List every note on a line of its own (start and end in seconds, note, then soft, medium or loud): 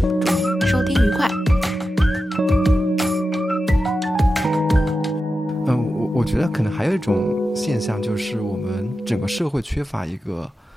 0.03 2.34 F#3 medium
0.03 2.35 D#4 medium
0.03 2.35 C#5 medium
2.38 4.40 F#3 medium
2.38 4.41 D#4 medium
2.38 4.41 C#5 medium
3.86 4.13 F#5 medium
4.15 4.43 G#5 medium
4.44 6.76 D#3 medium
4.44 6.76 G#3 medium
4.44 6.76 D#4 medium
4.44 6.76 B4 medium
4.44 4.72 A#5 medium
7.09 9.38 G#3 medium
7.09 9.38 F#4 medium
7.09 9.38 B4 medium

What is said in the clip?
祝你收听愉快。嗯，我我觉得可能还有一种现象，就是我们整个社会缺乏一个